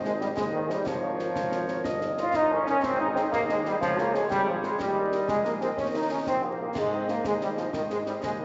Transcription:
Already playing: G#1 C5 D#5
0.04 G#3 D#4 G#4 C5 D#5, snare
0.20 G3 D#4 G#4 C5 D#5, snare
0.36 D#2 G#3 C5 D#5, concert bass drum, snare
0.52 D#3 D#4 G#4 C5 D#5
0.69 G3 D#4 G#4 C5 D#5, snare
0.86 G#1 F3 A#4 C#5, concert bass drum, snare
1.03 F4 A#4 C#5
1.19 F4 A#4 C#5, snare
1.36 G#1, concert bass drum, snare
1.52 F4 A#4 C#5, snare
1.68 F4 A#4 C#5, snare
1.84 G1 A#4 D#5, concert bass drum, snare
2.01 D#4 A#4 C#5 D#5, snare
2.17 D#4 F4 A#4 C#5 D#5, snare
2.33 G1 D#4 A#4 D#5, concert bass drum, snare
2.51 C#4 D#4 A#4 C#5 D#5
2.66 C#4 D#4 A#4 C#5 D#5, snare
2.82 G#1 C4 G#4 D#5, concert bass drum, snare, crash
3.00 D#4 G#4 C5 G#5
3.15 C4 D#4 G#4 C5 G#5, snare
3.32 D#2 A#3, concert bass drum, snare
3.49 G#3 D#4 G#4 C5 G#5, snare
3.65 G3 D#4 G#4 C5 G#5, snare
3.80 C#2 F3 G#4 C#5, concert bass drum, snare
3.98 A#3 F4 G#4 C#5 G#5, snare
4.14 G#3 F4 G#4 C#5 G#5, snare
4.29 G#1 G3, concert bass drum, snare
4.47 F3 F4 G#4 C#5 G#5
4.63 G#3 F4 G#4 C#5 G#5, snare
4.79 D#2 G3 A#4 D#5, concert bass drum, snare
4.96 D#4 G4 A#4 D#5
5.12 D#4 G4 A#4 D#5, snare
5.28 A#1 G#3, concert bass drum, snare
5.45 A#3 D#4 G4 A#4 D#5, snare
5.61 C4 D#4 G4 A#4 D#5, snare
5.77 D#2 C#4, concert bass drum, snare
5.94 D#4 G4 A#4 D#5
6.09 C#4 D#4 G4 A#4 D#5
6.27 A#1 C4, concert bass drum, snare
6.43 A#3 D#4 G4 A#4 D#5
6.60 A#3 D#4 G4 A#4 D#5
6.75 G#2 G#3 C5 D#5, concert bass drum, snare, crash
6.92 C4 D#4 C5 D#5
7.08 A#3 D#4 C5 D#5, snare
7.24 D#2 G#3 C5 D#5, concert bass drum, snare
7.40 G3 D#4 C5 D#5, snare
7.57 F3 D#4 C5 D#5, snare
7.73 G#2 D#3 C5 D#5, concert bass drum, snare
7.90 G#3 D#4 C5 D#5, snare
8.06 G3 D#4 C5 D#5, snare
8.23 D#2 G#3 C5 D#5, concert bass drum, snare
8.40 D#3 D#4 C5 D#5

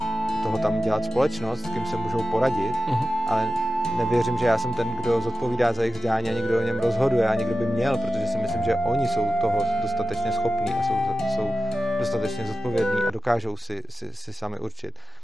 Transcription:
Already playing: A2 E3 C#4 E4
0.00 A3 A5
0.29 E4
0.55 E3 E5
0.83 C#4
1.11 E4
1.37 A3
1.64 F3 F4 A5
1.92 C4
2.19 A3
2.47 F4
2.74 A3
3.02 C4
3.28 F4
3.56 A3
3.85 F3 F4
4.13 C4
4.42 A3
4.73 F4
5.03 A3
5.35 C4
5.64 F4
5.95 A3
6.25 G2 D4 B4
6.79 G3 E5
7.37 B3 D5
7.92 D4 E5
8.47 F2 F5
9.05 G3
9.60 A3
10.13 F4 F5
10.67 C3 G4 G5
11.19 G3 E5
11.71 C4 D5
12.25 G4
12.73 C5
12.78 G3 B4

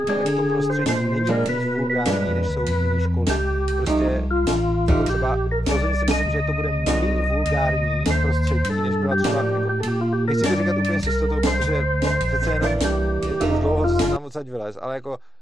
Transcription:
0.07 C3 G#3 C4 D4 G#4, ride
0.25 D3, ride
0.70 C5
0.85 A#2 C5, snare, hi-hat pedal, ride
1.27 F3 G#3 D4 A#4, ride
1.46 B2 B4, ride
1.90 B4
2.05 G2 F3 G#3 D4, snare, hi-hat pedal, ride
2.27 F2
2.48 D2
2.66 F2, ride
3.26 C#2 G4, snare, hi-hat pedal, ride
3.68 ride
3.86 C2 F3 A3 D#4 G4, ride
4.31 F4
4.47 A1, snare, hi-hat pedal, ride
4.88 F3 A3 D#4 F4 G4, kick, ride
5.06 A#1 G4, ride
5.51 A#4
5.66 C2, snare, hi-hat pedal, ride
5.71 D5
6.08 D#5, snare, ride
6.26 D2
6.85 C2 D3 C4 D#4 F#4, snare, hi-hat pedal, ride
7.46 D2, ride
8.05 D#2, snare, hi-hat pedal, ride
8.10 C5
8.47 ride
8.65 G2, ride
8.70 A4
9.11 G4
9.24 A2 F3 A#3 D4, snare, hi-hat pedal, ride
9.69 G4
9.80 A#2 A4, ride
9.88 G4
10.01 F4
10.13 G4
10.28 A#4
10.42 G2 D5, snare, hi-hat pedal, ride
10.84 ride
11.03 C2, ride
11.07 A#4
11.43 C5, snare, ride
11.61 D2, hi-hat pedal
12.02 snare, ride
12.07 C5
12.21 A#1, ride
12.42 snare
12.61 E3 A#3 D4, snare
12.66 D5
12.79 C2, snare, hi-hat pedal, ride
12.84 G4
13.22 C2, ride
13.40 F1 F3 A3 D#4 G4, ride
13.84 F4
13.99 G1, snare, hi-hat pedal, ride

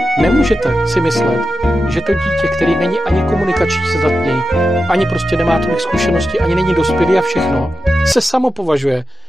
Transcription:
Already playing: F#5
0.18 F1 G#3 B3 D#4 F4 F5
0.43 D#5
0.60 B4
0.65 A#1 A#4
1.15 G#3 A#3 D#4 F4
1.58 A#4
1.63 D2 G#3 A#3 D#4 F4
1.85 D#5
2.07 C#5
2.11 D#2
2.61 A#3 C#4 D#4 F#4
2.81 A#4
3.05 G#4
3.09 D#2 A#3 C#4 D#4 F#4
3.29 F#4
3.51 A4
3.56 F2
4.06 A3 C4 D#4 F4
4.25 A#4
4.49 F2 C5
4.54 A3 C4 D#4 F4
4.74 F5
4.97 A#1 D#5
5.47 G#3 A#3 D#4 F4
5.69 B4
5.89 C#5
5.93 D2 G#3 A#3 D#4 F4
6.15 D#5
6.39 D#2 A#4
6.88 A#3 C#4 D#4 F#4
7.36 D#2 A#3 C#4 D#4 F#4
7.86 D#2 C#5

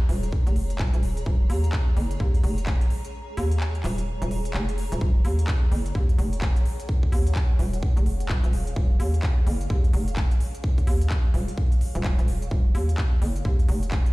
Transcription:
Already playing: G#4 C#5 A#5
0.09 D#1, open hi-hat
0.23 closed hi-hat
0.33 kick
0.47 F1, closed hi-hat
0.56 open hi-hat
0.70 closed hi-hat
0.79 D#1, kick, clap
0.94 D#1, closed hi-hat
1.03 open hi-hat
1.17 closed hi-hat
1.26 D#1, kick
1.50 D#2, open hi-hat
1.64 closed hi-hat
1.73 kick, clap
1.97 F#1, open hi-hat
2.11 closed hi-hat
2.20 D#2, kick
2.34 closed hi-hat
2.44 F1, open hi-hat
2.58 closed hi-hat
2.66 kick, clap
2.81 closed hi-hat
2.90 open hi-hat
3.05 closed hi-hat
3.37 D#2, open hi-hat
3.51 closed hi-hat
3.60 clap
3.75 closed hi-hat
3.83 D#1, clap, open hi-hat
3.98 closed hi-hat
4.22 D#1, closed hi-hat
4.31 open hi-hat
4.45 closed hi-hat
4.54 F1, clap
4.69 closed hi-hat
4.78 open hi-hat
4.92 D#1, closed hi-hat
5.01 D#1, kick
5.25 D#2, open hi-hat
5.39 closed hi-hat
5.48 kick, clap
5.72 F#1, open hi-hat
5.86 closed hi-hat
5.95 D#2, kick
6.09 F#5, closed hi-hat
6.18 F1, open hi-hat
6.33 closed hi-hat
6.42 kick, clap
6.56 closed hi-hat
6.66 open hi-hat
6.80 closed hi-hat
6.89 kick
7.03 kick
7.12 D#2, open hi-hat
7.27 F5, closed hi-hat
7.35 kick, clap
7.59 D#1, open hi-hat
7.73 closed hi-hat
7.83 kick
7.97 F1, closed hi-hat
8.06 open hi-hat
8.20 closed hi-hat
8.29 D#1, kick, clap
8.44 D#1, closed hi-hat
8.53 open hi-hat
8.67 closed hi-hat
8.76 D#1, kick
9.00 D#2, open hi-hat
9.14 closed hi-hat
9.23 kick, clap
9.47 F#1, open hi-hat
9.61 closed hi-hat
9.70 D#2, kick
9.84 closed hi-hat
9.93 F1, open hi-hat
10.08 closed hi-hat
10.16 kick, clap
10.31 closed hi-hat
10.40 open hi-hat
10.55 closed hi-hat
10.64 kick
10.78 kick, closed hi-hat
10.87 D#2, open hi-hat
11.02 closed hi-hat
11.10 kick, clap
11.34 D#1, open hi-hat
11.48 closed hi-hat
11.58 kick
11.72 closed hi-hat
11.81 open hi-hat
11.95 D#1, closed hi-hat
12.04 kick, clap
12.19 D#1, closed hi-hat
12.28 open hi-hat
12.42 closed hi-hat
12.51 D#1, kick
12.75 D#2, open hi-hat
12.89 closed hi-hat
12.98 kick, clap
13.22 F#1, open hi-hat
13.36 closed hi-hat
13.45 D#2, kick
13.59 closed hi-hat
13.69 F1, open hi-hat
13.83 closed hi-hat
13.91 kick, clap
14.06 closed hi-hat

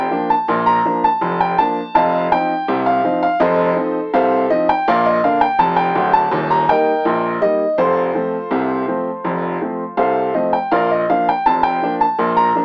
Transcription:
Already playing: G5
0.11 F3 A#3 D4
0.30 A5
0.48 A#1 A#2
0.66 A#5
0.85 F3 A#3 D4
1.04 A5
1.21 F1 F2
1.41 G5
1.58 F3 A#3 D4 A5
1.95 F1 F2 D#5 F5 A5
2.32 F3 C4 D#4 G5
2.68 C2 C3
2.86 F5
3.04 F3 C4 D#4
3.23 F5
3.40 F1 F2 A4 C5 D#5
3.76 F3 C4 D#4
4.13 C2 C3 A4 C5 F5
4.50 F3 C4 D#4 D#5
4.69 G5
4.88 A#1 A#2 A#4 D5 F5
5.06 D#5
5.24 D3 A#3 D4 F5
5.41 G5
5.59 F1 F2 A5
5.76 G5
5.95 D1 D2
6.13 A5
6.31 D#1 D#2
6.50 A#5
6.69 G3 A#3 D#4 A#4 D#5 G5
7.05 A#1 A#2
7.41 G3 A#3 D#4 D#5
7.78 F1 F2 F4 A4 C5
8.15 F3 A3 C4
8.51 C2 C3
8.88 F3 A3 C4
9.24 F1 F2
9.62 F3 A3 C4
9.97 C2 C3 A4 C5 F5
10.34 F3 A3 C4 D#5
10.53 G5
10.71 A#1 A#2 A#4 D5 F5
10.91 D#5
11.10 F3 A#3 D4 F5
11.29 G5
11.46 F1 F2 A5
11.63 G5
11.82 F3 A#3 D4
12.01 A5
12.19 A#1 A#2
12.37 A#5
12.55 F3 A#3 D4

